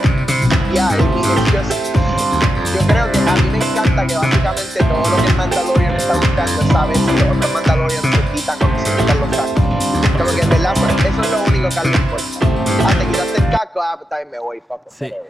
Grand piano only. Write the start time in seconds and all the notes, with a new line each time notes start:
Already playing: G3 C4 D4 E4 B5
0.99 A3 C4 E4 G4 C5
1.94 G3 C4 D4 F4 C5
2.89 G3 C4 D4 E4 B5
4.79 A3 C4 E4 G4 C5
5.74 G3 C4 D4 F4 C5
6.70 G3 C4 D4 E4 B5
8.61 A3 C4 E4 G4 C5
9.55 G3 C4 D4 F4 C5
10.51 G3 C4 D4 E4 B5
12.41 A3 C4 E4 G4 C5
13.37 G3 C4 D4 F4 C5